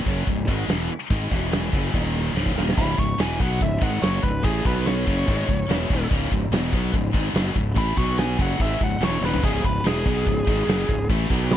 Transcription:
0.06 fingered electric bass F#1, distorted electric guitar F#2 C#3 F#3, kick
0.27 fingered electric bass C#1, distorted electric guitar C#2 G#2, kick, ride bell
0.48 fingered electric bass G#1, distorted electric guitar G#2 D#3 G#3, kick
0.68 fingered electric bass E1, distorted electric guitar E2 B2 E3, snare, ride bell
1.10 fingered electric bass G#1, distorted electric guitar G#2 D#3 G#3, kick, ride bell
1.31 fingered electric bass E1, distorted electric guitar E2 B2 E3, kick
1.52 snare, ride bell
1.73 fingered electric bass F#1, distorted electric guitar F#2 C#3 F#3, kick
1.94 fingered electric bass D#1, distorted electric guitar D#2 A#2 D#3, kick, ride bell
2.35 fingered electric bass C#1, distorted electric guitar C#2 G#2 C#3, snare
2.46 kick
2.55 fingered electric bass D#1, distorted electric guitar D#2 A#2 D#3, snare
2.69 snare
2.77 fingered electric bass C#1, distorted electric guitar C#2 G#2 C#3, lead electric guitar B5, kick, crash
2.98 fingered electric bass C#1, distorted electric guitar C#2 G#2, lead electric guitar C#6, kick, ride
3.18 fingered electric bass E1, distorted electric guitar E2 B2 E3, lead electric guitar G#5, snare, ride
3.39 fingered electric bass B1, distorted electric guitar B2 F#3 B3, lead electric guitar F#5, kick, ride
3.61 fingered electric bass C#1, distorted electric guitar C#2 G#2, lead electric guitar E5, kick, ride
3.81 fingered electric bass G#1, distorted electric guitar G#2 D#3 G#3, lead electric guitar F#5, kick, ride
4.02 fingered electric bass F#1, distorted electric guitar F#2 C#3 F#3, lead electric guitar C#5, snare, ride
4.23 fingered electric bass C#1, distorted electric guitar C#2 G#2, lead electric guitar B4, kick, ride
4.43 fingered electric bass A1, distorted electric guitar A2 E3 A3, lead electric guitar G#4, kick, ride
4.64 fingered electric bass B1, distorted electric guitar B2 F#3 B3, lead electric guitar B4, kick, ride
4.86 lead electric guitar C#5, snare, ride
5.06 fingered electric bass F#1, distorted electric guitar F#2 C#3 F#3, kick, ride
5.27 fingered electric bass G#1, distorted electric guitar G#2 D#3 G#3, kick, ride
5.48 fingered electric bass C#1, distorted electric guitar C#2 G#2, kick, ride
5.68 fingered electric bass E1, distorted electric guitar E2 B2 E3, snare, ride
5.90 fingered electric bass D#1, distorted electric guitar D#2 A#2 D#3, kick, ride
6.10 fingered electric bass C#1, distorted electric guitar C#2 G#2 C#3, kick, ride
6.31 fingered electric bass C#1, distorted electric guitar C#2 G#2, kick, ride
6.51 fingered electric bass E1, distorted electric guitar E2 B2 E3, snare, ride
6.73 fingered electric bass B1, distorted electric guitar B2 F#3 B3, kick, ride
6.93 fingered electric bass C#1, distorted electric guitar C#2 G#2, kick, ride
7.13 fingered electric bass G#1, distorted electric guitar G#2 D#3 G#3, kick, ride
7.33 fingered electric bass F#1, distorted electric guitar F#2 C#3 F#3, snare, ride
7.55 fingered electric bass C#1, distorted electric guitar C#2 G#2, kick, ride
7.76 fingered electric bass A1, distorted electric guitar A2 E3 A3, lead electric guitar B5, kick, ride
7.97 fingered electric bass B1, distorted electric guitar B2 F#3 B3, lead electric guitar C#6, kick, ride
8.18 lead electric guitar G#5, snare, ride
8.39 fingered electric bass F#1, distorted electric guitar F#2 C#3 F#3, lead electric guitar F#5, kick, ride
8.59 fingered electric bass G#1, distorted electric guitar G#2 D#3 G#3, lead electric guitar E5, kick, ride
8.80 fingered electric bass C#1, distorted electric guitar C#2 G#2, lead electric guitar F#5, kick, ride
9.01 fingered electric bass E1, distorted electric guitar E2 B2 E3, lead electric guitar C#5, snare, ride
9.21 fingered electric bass D#1, distorted electric guitar D#2 A#2 D#3, lead electric guitar B4, snare
9.34 floor tom
9.43 fingered electric bass C#1, distorted electric guitar C#2 G#2 C#3, lead electric guitar G#4, kick, crash, ride
9.64 fingered electric bass C#1, distorted electric guitar C#2 G#2, lead electric guitar B4, kick, ride
9.84 fingered electric bass E1, distorted electric guitar E2 B2 E3, lead electric guitar G#4, snare, ride
10.06 fingered electric bass B1, distorted electric guitar B2 F#3 B3, kick, ride
10.26 fingered electric bass C#1, distorted electric guitar C#2 G#2, kick, ride
10.47 fingered electric bass G#1, distorted electric guitar G#2 D#3 G#3, kick, ride
10.67 fingered electric bass F#1, distorted electric guitar F#2 C#3 F#3, snare, ride
10.89 fingered electric bass C#1, distorted electric guitar C#2 G#2, kick, ride
11.09 fingered electric bass A1, distorted electric guitar A2 E3 A3, kick, ride
11.30 fingered electric bass B1, distorted electric guitar B2 F#3 B3, kick, ride
11.50 lead electric guitar E5 C#6, snare, ride

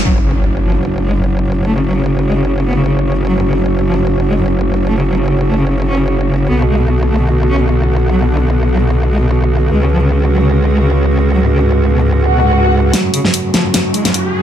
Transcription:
0.05 wobble bass F#1, ambient pad C#3 A3 F#4, cello F#3, impact
0.16 cello F#2
0.25 cello C#3
0.36 cello F#2
0.45 cello F#2
0.56 cello F#2
0.65 cello F3
0.76 cello F#2
0.85 cello F#2
0.96 cello F#2
1.06 cello G#3
1.16 cello F#2
1.26 cello F#2
1.46 cello F#2
1.57 cello F#2
1.66 cello A3
1.77 cello C#3
1.86 cello F#3
1.97 cello C#3
2.06 cello C#3
2.17 cello C#3
2.26 cello G#3
2.37 cello C#3
2.46 cello C#3
2.57 cello C#3
2.67 cello B3
2.78 cello C#3
2.87 cello C#3
3.07 cello C#3
3.18 cello C#3
3.27 cello F#3
3.38 cello F#2
3.47 cello C#3
3.58 cello F#2
3.67 cello F#2
3.78 cello F#2
3.87 cello F3
3.98 cello F#2
4.08 cello F#2
4.18 cello F#2
4.28 cello G#3
4.39 cello F#2
4.48 cello F#2
4.68 cello F#2
4.79 cello F#2
4.88 cello A3
4.99 cello C#3
5.08 cello F#3
5.19 cello C#3
5.28 cello C#3
5.39 cello C#3
5.48 cello A3
5.59 cello C#3
5.69 cello C#3
5.80 cello C#3
5.89 cello C#4
6.00 cello C#3
6.09 cello C#3
6.29 cello C#3
6.40 cello C#3
6.49 wobble bass B1, ambient pad D3 B3, cello B3
6.60 cello B2
6.69 cello G#3
6.80 cello B2
6.89 cello B2
7.00 cello B2
7.10 cello A3
7.21 cello B2
7.30 cello B2
7.41 cello B2
7.50 cello C#4
7.61 cello B2
7.70 cello B2
7.90 cello B2
8.01 cello B2
8.10 cello F#3
8.21 cello B2
8.30 cello D3
8.41 cello B2
8.51 cello B2
8.61 cello B2
8.71 cello F#3
8.82 cello B2
8.91 cello B2
9.02 cello B2
9.11 cello G#3
9.22 cello B2
9.31 cello B2
9.51 cello B2
9.62 cello B2
9.71 wobble bass C#2, ambient pad C#3 G#3 F#4, cello G#3
9.82 cello C#3
9.92 cello F3
10.02 cello C#3
10.12 cello C#3
10.23 cello C#3
10.32 cello F#3
10.43 cello C#3
10.52 cello C#3
10.63 cello C#3
10.72 cello G#3
10.83 cello C#3
10.92 cello C#3
11.12 cello C#3
11.23 cello C#3
11.32 cello F#3
11.43 cello G#2
11.52 cello C#3
11.63 cello G#2
11.73 cello G#2
11.84 cello G#2
11.93 cello B2
12.04 cello G#2
12.13 cello G#2, swell
12.24 cello G#2
12.33 cello B2
12.44 cello G#2
12.53 cello G#2
12.73 cello G#2
12.84 cello G#2
12.93 ambient pad C#3 A3 F#4, cello F#3, snare, closed hi-hat, riser
13.04 cello F#2
13.14 cello C#3, closed hi-hat
13.25 cello F#2, snare
13.34 cello F#2, closed hi-hat
13.45 cello F#2
13.54 cello F3, snare, closed hi-hat
13.65 cello F#2
13.74 cello F#2, snare, closed hi-hat
13.85 cello F#2
13.94 cello G#3, closed hi-hat
14.05 cello F#2, snare, closed hi-hat
14.14 cello F#2, closed hi-hat
14.34 cello F#2

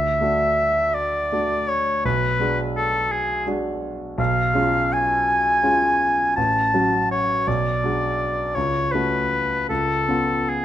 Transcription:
Already playing: grand piano D2, oboe E5
0.21 grand piano A3 D4 F#4
0.94 oboe D5
1.32 grand piano A3 D4 F#4
1.68 oboe C#5
2.05 grand piano B1, oboe B4
2.40 grand piano G#3 D4 F#4
2.76 oboe A4
3.12 oboe G#4
3.46 grand piano G#3 D4 F#4
4.18 grand piano B1, oboe F5
4.54 grand piano G#3 C#4 F4
4.93 oboe G#5
5.63 grand piano G#3 C#4 F4
6.36 grand piano A1, oboe A5
6.73 grand piano F#3 C#4 F#4
7.11 oboe C#5
7.47 grand piano B1, oboe D5
7.84 grand piano G#3 D4 F#4
8.55 grand piano C#2, oboe C#5
8.92 grand piano A3 C#4 F#4, oboe B4
9.69 grand piano C#2, oboe A4
10.08 grand piano B3 C#4 F4
10.49 oboe G#4

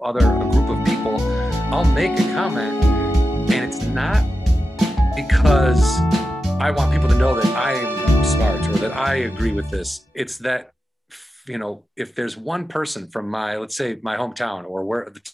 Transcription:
0.17 fingered electric bass F#1, grand piano A3 C#4, kick, closed hi-hat
0.21 string section A3 C#4 F#5, grand piano E4 G#5, flugelhorn F#4
0.52 flugelhorn A4, kick, closed hi-hat
0.72 fingered electric bass G#1
0.85 snare, closed hi-hat
1.04 muted fingered electric bass stroke
1.17 fingered electric bass B1, flugelhorn B4, closed hi-hat
1.50 fingered electric bass A1, flugelhorn A4, closed hi-hat
1.84 fingered electric bass G#1, kick, closed hi-hat
2.01 flugelhorn F#4
2.16 snare, closed hi-hat
2.48 flugelhorn G#4, open hi-hat
2.79 fingered electric bass F#1, grand piano A3 C#4, kick, closed hi-hat
2.84 grand piano E4 G#4
3.14 kick, closed hi-hat
3.33 fingered electric bass G#1
3.47 snare, closed hi-hat
3.67 muted fingered electric bass stroke
3.80 fingered electric bass A1, closed hi-hat
4.13 fingered electric bass F#1, kick, closed hi-hat
4.46 fingered electric bass E1, kick, closed hi-hat
4.79 grand piano A5, muted fingered electric bass stroke, snare, closed hi-hat
4.97 fingered electric bass F#1, grand piano G#5, kick
5.12 grand piano E5, open hi-hat
5.31 fingered electric bass C#2, kick
5.40 grand piano C#3 A3
5.45 fingered electric bass D2, grand piano E4 F#4, flugelhorn F#4, vibraphone C#6, kick, closed hi-hat
5.68 vibraphone E5
5.78 flugelhorn A4, kick, closed hi-hat
5.88 vibraphone F#5
5.97 fingered electric bass E2
6.11 snare, closed hi-hat
6.30 muted fingered electric bass stroke
6.44 fingered electric bass F#2, flugelhorn D5, closed hi-hat
6.77 fingered electric bass D2, string section F#4 D5 A5, closed hi-hat
7.09 fingered electric bass C#2, kick, closed hi-hat
7.41 snare, closed hi-hat
7.75 closed hi-hat
7.96 snare
8.04 fingered electric bass D2, grand piano C#3 A3, kick, closed hi-hat
8.09 grand piano E4 F#4
8.40 kick, closed hi-hat
8.60 fingered electric bass E2
8.73 snare, closed hi-hat
8.94 muted fingered electric bass stroke
9.06 fingered electric bass F#2, closed hi-hat
9.39 fingered electric bass D2, kick, closed hi-hat
9.72 fingered electric bass C#2, kick, closed hi-hat
10.06 vibraphone B4, muted fingered electric bass stroke
10.25 fingered electric bass D2
10.40 snare
10.58 fingered electric bass C#2, snare

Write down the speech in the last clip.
other a group of people I'll make a comment and it's not because I want people to know that I am smart or that I agree with this. It's that you know, if there's one person from my, let's say my hometown or where the